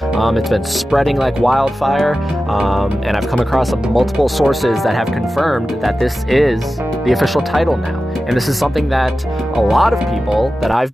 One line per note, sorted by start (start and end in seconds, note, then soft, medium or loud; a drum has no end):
0.00 0.10 C#2 loud
0.00 0.27 D#3 loud
0.00 0.23 A#3 medium
0.00 0.27 D#4 medium
0.00 0.24 A#4 medium
0.00 0.24 C#5 medium
0.13 0.85 D#2 medium
0.13 high bongo soft
0.13 low bongo medium
0.13 high conga medium
0.13 high timbale loud
0.13 low timbale medium
0.28 1.21 C#3 medium
0.28 0.42 A#3 medium
0.28 1.22 C#4 medium
0.28 0.42 A#4 medium
0.28 0.42 C#5 medium
0.28 high conga medium
0.44 0.70 G3 medium
0.44 0.70 G4 medium
0.44 0.70 G5 medium
0.44 high bongo medium
0.44 high conga soft
0.44 high timbale medium
0.60 high bongo soft
0.60 high conga soft
0.75 1.01 A#3 medium
0.75 1.01 A#4 medium
0.75 1.01 C#5 medium
0.75 high bongo medium
0.75 high conga medium
0.75 high timbale medium
0.75 low timbale medium
0.90 1.19 A#1 medium
0.90 high bongo soft
0.90 high timbale medium
1.06 1.19 G3 medium
1.06 1.19 G4 medium
1.06 1.19 G5 medium
1.06 high bongo medium
1.06 high conga soft
1.21 1.36 A#1 medium
1.21 1.47 A#3 medium
1.21 1.47 A#4 medium
1.21 1.47 C#5 medium
1.21 high bongo soft
1.21 high conga soft
1.21 high timbale loud
1.36 2.09 G#1 medium
1.36 high bongo soft
1.36 low bongo medium
1.36 high conga medium
1.36 high timbale medium
1.36 low timbale medium
1.52 1.78 G#3 medium
1.52 1.78 G#4 medium
1.52 1.78 G#5 medium
1.52 high conga soft
1.52 high timbale medium
1.67 high bongo medium
1.67 high conga soft
1.67 high timbale loud
1.83 2.27 G2 medium
1.83 2.26 G3 loud
1.83 2.09 C4 medium
1.83 2.09 C5 medium
1.83 2.09 D#5 medium
1.83 high bongo soft
1.83 high conga soft
1.99 high bongo soft
1.99 high conga medium
1.99 high timbale medium
1.99 low timbale medium
2.14 2.57 D#2 loud
2.14 2.39 C4 medium
2.14 2.40 C5 medium
2.14 2.40 D#5 medium
2.14 high bongo soft
2.14 high conga soft
2.14 high timbale medium
2.29 2.45 F3 loud
2.29 2.46 F4 medium
2.29 high bongo medium
2.29 high conga soft
2.29 low conga medium
2.29 high timbale medium
2.45 2.74 D#3 loud
2.45 2.70 C4 medium
2.45 2.75 D#4 medium
2.45 2.71 C5 medium
2.45 2.71 D#5 medium
2.45 high bongo soft
2.45 high conga soft
2.60 3.32 C2 medium
2.60 high bongo soft
2.60 low bongo medium
2.60 high conga medium
2.60 high timbale loud
2.60 low timbale medium
2.76 3.65 E3 medium
2.76 2.89 A#3 medium
2.76 3.66 E4 medium
2.76 2.89 A#4 medium
2.76 2.89 C5 medium
2.76 high conga medium
2.91 3.17 G3 medium
2.91 3.17 G4 medium
2.91 3.17 G5 medium
2.91 high bongo medium
2.91 high conga soft
2.91 high timbale medium
3.07 high bongo soft
3.07 high conga soft
3.22 3.48 A#3 medium
3.22 3.48 A#4 medium
3.22 3.48 C5 medium
3.22 high bongo medium
3.22 high conga medium
3.22 high timbale medium
3.22 low timbale medium
3.38 3.81 C2 loud
3.38 high bongo loud
3.38 high timbale medium
3.53 3.66 G3 medium
3.53 3.66 G4 medium
3.53 3.66 G5 medium
3.53 high bongo medium
3.53 high conga soft
3.53 high timbale medium
3.68 3.94 A#3 medium
3.68 3.94 A#4 medium
3.68 3.94 C5 medium
3.68 low bongo loud
3.68 high conga soft
3.68 low timbale medium
3.84 4.55 C2 medium
3.84 high conga medium
3.84 low timbale loud
3.99 4.12 G3 medium
3.99 4.12 G4 medium
3.99 4.12 G5 medium
3.99 low bongo medium
3.99 high conga soft
3.99 low timbale loud
4.15 4.22 C3 medium
4.15 4.22 C4 medium
4.15 high bongo medium
4.15 high conga soft
4.15 high timbale loud
4.30 4.59 D#3 loud
4.30 4.56 G3 medium
4.30 4.59 D#4 medium
4.30 4.56 G4 medium
4.30 4.56 G5 medium
4.30 high bongo soft
4.30 high conga soft
4.45 high bongo medium
4.45 high conga medium
4.45 high timbale medium
4.60 5.04 G2 medium
4.60 4.90 G2 medium
4.60 4.90 G3 loud
4.60 4.87 A#3 medium
4.60 4.87 A#4 medium
4.60 4.87 C5 medium
4.60 high bongo soft
4.60 high conga soft
4.60 high timbale medium
4.76 high bongo medium
4.76 high conga soft
4.76 low conga medium
4.76 high timbale medium
4.91 5.23 F3 loud
4.91 5.17 A#3 medium
4.91 5.23 F4 medium
4.91 5.18 A#4 medium
4.91 5.18 C5 medium
4.91 high bongo soft
4.91 high conga soft
4.91 low conga medium
4.91 high timbale medium
5.07 5.79 F2 medium
5.07 high bongo soft
5.07 low bongo medium
5.07 high conga medium
5.07 high timbale loud
5.07 low timbale medium
5.23 5.36 F3 medium
5.23 5.36 F4 medium
5.23 5.36 F5 medium
5.23 high conga medium
5.38 5.96 D#3 medium
5.38 5.64 F3 medium
5.38 5.96 D#4 medium
5.38 5.64 F4 medium
5.38 5.64 F5 medium
5.38 high bongo medium
5.38 high conga soft
5.38 high timbale medium
5.54 high bongo soft
5.54 high conga soft
5.69 5.82 A3 medium
5.69 5.82 A4 medium
5.69 5.82 C5 medium
5.69 high bongo medium
5.69 high conga medium
5.69 high timbale medium
5.84 6.13 C2 medium
5.84 6.10 F3 medium
5.84 6.10 F4 medium
5.84 6.10 F5 medium
5.84 high bongo soft
5.84 high conga medium
5.84 high timbale medium
6.00 high bongo medium
6.00 high conga soft
6.15 6.30 C2 medium
6.15 6.41 A3 medium
6.15 6.41 A4 medium
6.15 6.41 C5 medium
6.15 high bongo soft
6.15 high conga soft
6.15 high timbale medium
6.31 7.03 A#1 medium
6.31 high bongo soft
6.31 low bongo medium
6.31 high conga medium
6.31 high timbale medium
6.31 low timbale medium
6.47 6.72 G#3 medium
6.47 6.72 G#4 medium
6.47 6.72 A#4 medium
6.62 6.70 C#3 medium
6.62 6.70 C#4 medium
6.62 high bongo medium
6.62 high conga soft
6.62 high timbale loud
6.77 7.06 D#3 loud
6.77 7.03 F3 medium
6.77 7.06 D#4 medium
6.77 7.03 F4 medium
6.77 7.03 F5 medium
6.77 high bongo soft
6.77 high conga soft
6.93 high bongo medium
6.93 high conga medium
6.93 high timbale medium
7.08 7.51 F2 loud
7.08 7.39 G2 medium
7.08 7.39 G3 loud
7.08 7.33 A#3 medium
7.08 7.34 F4 medium
7.08 7.34 A#4 medium
7.08 high bongo soft
7.08 high conga soft
7.08 high timbale medium
7.24 high bongo medium
7.24 high conga soft
7.24 low conga medium
7.24 high timbale medium
7.39 7.70 F3 loud
7.39 7.65 G#3 medium
7.39 7.70 F4 medium
7.39 7.65 G#4 medium
7.39 7.65 A#4 medium
7.39 high bongo soft
7.39 high conga soft
7.39 low conga medium
7.39 high timbale medium
7.54 8.26 D#2 medium
7.54 high bongo soft
7.54 low bongo medium
7.54 high conga medium
7.54 high timbale medium
7.70 7.83 F#3 medium
7.70 7.83 F#4 medium
7.70 7.83 F#5 medium
7.70 high conga medium
7.85 8.43 D#3 medium
7.85 8.11 F#3 medium
7.85 8.43 D#4 medium
7.85 8.11 F#4 medium
7.85 8.11 F#5 medium
7.85 high bongo medium
7.85 high conga soft
7.85 high timbale medium
8.01 high bongo soft
8.01 high conga soft
8.15 8.29 A#3 medium
8.15 8.29 A#4 medium
8.15 8.29 C#5 medium
8.15 high bongo medium
8.15 high conga medium
8.15 high timbale medium
8.31 8.60 G#1 loud
8.31 8.57 F#3 medium
8.31 8.57 F#4 medium
8.31 8.57 F#5 medium
8.31 high bongo soft
8.31 high conga loud
8.31 high timbale medium
8.47 high bongo medium
8.47 high conga soft
8.62 8.77 C2 medium
8.62 8.88 C4 medium
8.62 8.88 C5 medium
8.62 8.88 D#5 medium
8.62 high bongo soft
8.62 high conga soft
8.62 high timbale medium
8.77 9.49 C#2 medium
8.77 high bongo soft
8.77 low bongo medium
8.77 high conga medium
8.77 high timbale medium
8.77 low timbale medium
8.93 9.19 G#3 medium
8.93 9.19 G#4 medium
8.93 9.19 C5 medium
9.08 9.16 C3 medium
9.08 9.16 C4 medium
9.08 high bongo medium
9.08 high conga soft
9.08 high timbale loud
9.24 9.53 D#3 loud
9.24 9.49 F3 medium
9.24 9.54 D#4 loud
9.24 9.49 F4 medium
9.24 9.50 F5 medium
9.24 high bongo soft
9.24 high conga soft
9.39 high bongo medium
9.39 high conga medium
9.39 high timbale medium
9.55 9.98 C#2 medium
9.55 9.87 G2 medium
9.55 9.80 F3 medium
9.55 9.86 G3 loud
9.55 9.80 F4 medium
9.55 9.80 C5 medium
9.55 high bongo soft
9.55 high conga soft
9.55 high timbale medium
9.70 high bongo medium
9.70 high conga soft
9.70 low conga medium
9.70 high timbale medium
9.86 10.17 F3 loud
9.86 10.11 G#3 medium
9.86 10.18 F4 medium
9.86 10.11 G#4 medium
9.86 10.11 C5 medium
9.86 high bongo soft
9.86 high conga soft
9.86 high timbale medium
10.01 10.73 C2 medium
10.01 high bongo soft
10.01 low bongo medium
10.01 high conga medium
10.01 high timbale loud
10.01 low timbale medium
10.16 10.30 D#3 medium
10.16 10.30 D#4 medium
10.16 10.30 D#5 medium
10.16 high conga medium
10.32 10.57 D#3 medium
10.32 10.73 D#3 medium
10.32 10.58 D#4 medium
10.32 10.73 D#4 medium
10.32 10.58 D#5 medium
10.32 high bongo medium
10.32 high conga soft
10.32 high timbale medium
10.47 high bongo soft
10.47 high conga soft
10.63 10.73 F#3 medium
10.63 10.73 F#4 medium
10.63 10.73 A#4 medium
10.63 high bongo medium
10.63 high conga medium
10.63 high timbale medium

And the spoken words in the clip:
Um, it's been spreading like wildfire, um, and I've come across multiple sources that have confirmed that this is the official title now. And this is something that a lot of people that I've